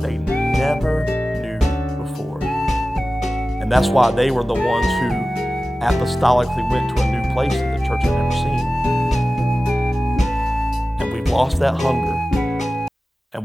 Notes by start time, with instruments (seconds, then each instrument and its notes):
Already playing: upright bass D#2, nylon-string guitar D#3 C#4 G4 A4, grand piano D#4 A4 C#5 G5
0.00 closed hi-hat
0.27 upright bass A#1, nylon-string guitar C#4 G4 A4, flute G5, kick, closed hi-hat
0.53 upright bass A#1, nylon-string guitar A#2, kick, cross-stick, closed hi-hat
0.81 upright bass A#1, flute D#5, closed hi-hat
1.07 nylon-string guitar C#4 G4 A4, closed hi-hat
1.34 kick, closed hi-hat
1.61 upright bass D2, nylon-string guitar D3 C#4 F#4 A4, grand piano A4 C#5 F#5, kick, cross-stick, closed hi-hat
1.88 closed hi-hat
2.15 closed hi-hat
2.41 upright bass A1, nylon-string guitar C#4 F#4 A4, flute A5, kick, closed hi-hat
2.68 upright bass A1, nylon-string guitar A2, kick, cross-stick, closed hi-hat
2.95 upright bass A1, grand piano A4 C#5 F#5, flute F#5, closed hi-hat
3.22 nylon-string guitar C#4 F#4 A4, cross-stick, closed hi-hat
3.49 kick, closed hi-hat
3.73 upright bass G1, nylon-string guitar G3 D4 F4 A#4, grand piano F4 A#4 D5, kick, closed hi-hat
3.79 grand piano G5
4.02 cross-stick, closed hi-hat
4.29 closed hi-hat
4.55 upright bass D2, nylon-string guitar E4 G#4 A#4, flute A#5, kick, closed hi-hat
4.80 upright bass F#1, nylon-string guitar F#3, grand piano F#4 A#4, kick, cross-stick, closed hi-hat
4.85 grand piano E5 G#5
5.09 upright bass C#2, flute F#5, closed hi-hat
5.35 nylon-string guitar E4 G#4 A#4, closed hi-hat
5.63 kick, closed hi-hat
5.89 upright bass F1, nylon-string guitar F3 A3 E4 G4, grand piano A4 E5 G5, kick, cross-stick, closed hi-hat
6.16 closed hi-hat
6.43 closed hi-hat
6.47 flute A5
6.70 upright bass C2, nylon-string guitar A3 E4 G4, kick, closed hi-hat
6.96 upright bass C2, nylon-string guitar C3, flute G5, kick, cross-stick, closed hi-hat
7.23 upright bass C2, closed hi-hat
7.50 nylon-string guitar A3 E4 G4, flute F5, cross-stick, closed hi-hat
7.77 flute G5, kick, closed hi-hat
8.02 upright bass E1, nylon-string guitar E3 B3 D4 G#4, grand piano E4 B4 D5, kick, closed hi-hat
8.08 flute G#5, grand piano B5
8.30 cross-stick, closed hi-hat
8.57 flute A5, closed hi-hat
8.84 upright bass B1, nylon-string guitar B3 D4 G#4, kick, closed hi-hat
9.11 upright bass B1, nylon-string guitar B2, kick, cross-stick, closed hi-hat
9.15 flute G#5
9.38 upright bass B1, grand piano E4 B4 D5 G#5, closed hi-hat
9.65 nylon-string guitar B3 D4 G#4, flute G5, closed hi-hat
9.92 flute G#5, kick, closed hi-hat
10.16 upright bass A1, nylon-string guitar A3 C#4, grand piano C#4, kick, cross-stick, closed hi-hat
10.20 grand piano B4 B5, nylon-string guitar B4, flute A5
10.45 closed hi-hat
10.72 closed hi-hat
10.99 upright bass E2, nylon-string guitar C#4 G#4 B4, kick, closed hi-hat
11.26 upright bass E2, nylon-string guitar E3, kick, cross-stick, closed hi-hat
11.52 upright bass E2, closed hi-hat
11.79 nylon-string guitar C#4 G#4 B4, flute G#5, cross-stick, closed hi-hat
12.06 kick, closed hi-hat
12.31 upright bass A1, nylon-string guitar A3 C#4 G#4 B4, grand piano C#4 B4, kick, closed hi-hat
12.37 flute F#5, grand piano B5
12.59 flute G#5, cross-stick, closed hi-hat